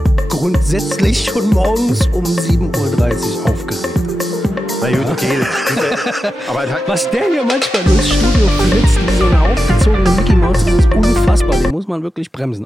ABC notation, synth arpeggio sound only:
X:1
M:4/4
L:1/16
Q:1/4=123
K:Gm
V:1 name="Synth arpeggio sound"
G z b G z A g z G G z B G z b G | z A g z G G z A G z a G z A g z | G G z B G z b G z A g z G G z B | z16 |
[Gg] z [dd'] [Ff] z [dd'] [Gg] z [bb'] [Gg] z [dd'] [Gg] z [dd'] [Ff] | z [dd'] [Gg] z [aa'] [Gg] z [dd'] [Gg] z [dd'] [Ff] z [dd'] [Gg] z |]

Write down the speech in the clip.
grundsätzlich schon morgens um 7.30 Uhr aufgeregt ist. Na gut, okay. Das steht, aber halt, Was der hier manchmal durchs Studio flitzt wie so eine aufgezogene Mickey Maus, das ist unfassbar. Den muss man wirklich bremsen.